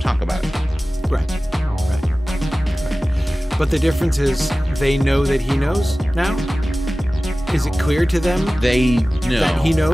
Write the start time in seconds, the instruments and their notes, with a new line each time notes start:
Already playing: ambient pad C#4 F#4 D#5
0.05 acid bass D#2, kick, shaker
0.30 sub bass D#1, acid bass F#3, open hi-hat, shaker
0.43 acid bass D#3, snare, shaker
0.54 acid bass D#3, kick, clap, shaker
0.68 acid bass D#2
0.79 sub bass D#1, open hi-hat, shaker
0.94 shaker
1.04 acid bass D#1, kick, shaker
1.17 acid bass D#2
1.29 sub bass D#1, acid bass F#3, open hi-hat, shaker
1.43 shaker
1.53 acid bass D#3, kick, snare, clap, shaker
1.67 acid bass F#2
1.78 sub bass C#2, open hi-hat, shaker
1.92 acid bass A#2, shaker
2.03 acid bass D#2, kick, shaker
2.28 sub bass D#1, acid bass F#3, clap, open hi-hat, shaker
2.41 acid bass D#3, snare, shaker
2.52 acid bass D#3, kick, clap, shaker
2.66 acid bass D#2, snare
2.77 sub bass D#1, open hi-hat, shaker
2.91 snare, shaker
3.02 acid bass D#1, kick, shaker
3.16 acid bass D#2
3.27 sub bass D#1, acid bass D#2, open hi-hat, shaker
3.41 shaker
3.52 acid bass F2, kick, clap, shaker
3.65 acid bass C#2
3.77 sub bass C#2, open hi-hat, shaker
3.90 acid bass D#2, shaker
4.01 acid bass D#2, kick, shaker
4.26 sub bass D#1, acid bass F#3, open hi-hat, shaker
4.40 acid bass D#3, snare, shaker
4.51 acid bass D#3, kick, clap, shaker
4.65 acid bass D#2
4.76 sub bass D#1, open hi-hat, shaker
4.90 shaker
5.01 acid bass D#1, kick, shaker
5.14 acid bass D#2
5.25 sub bass D#1, acid bass F#3, open hi-hat, shaker
5.40 shaker
5.50 acid bass D#3, kick, snare, clap, shaker
5.64 acid bass F#2
5.75 sub bass C#2, open hi-hat, shaker
5.89 acid bass A#2, shaker
6.00 acid bass D#2, kick, shaker
6.24 sub bass D#1, acid bass F#3, clap, open hi-hat, shaker
6.38 acid bass D#3, snare, shaker
6.49 acid bass D#3, kick, clap, shaker
6.63 acid bass D#2, snare
6.74 sub bass D#1, open hi-hat, shaker
6.87 snare, shaker
6.99 acid bass D#1, kick, shaker
7.12 acid bass D#2
7.23 sub bass D#1, acid bass F#3, open hi-hat, shaker
7.38 shaker
7.48 acid bass D#3, kick, clap, shaker
7.62 acid bass F#2
7.73 sub bass C#2, open hi-hat, shaker
7.87 acid bass A#2, shaker
7.98 acid bass D#2, kick, shaker
8.23 sub bass D#1, acid bass F#3, open hi-hat, shaker
8.36 acid bass D#3, snare, shaker
8.48 acid bass D#3, kick, clap, shaker
8.61 acid bass D#2
8.73 sub bass D#1, open hi-hat, shaker
8.87 shaker
8.97 acid bass D#1, kick, shaker
9.11 acid bass D#2
9.22 sub bass D#1, acid bass F#3, open hi-hat, shaker
9.36 shaker
9.47 acid bass D#3, kick, snare, clap, shaker
9.60 acid bass F#2
9.72 sub bass C#2, open hi-hat, shaker
9.85 acid bass A#2, shaker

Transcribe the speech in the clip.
talk about it. Right. Right. Right. But the difference is they know that he knows now. Is it clear to them They know that he I knows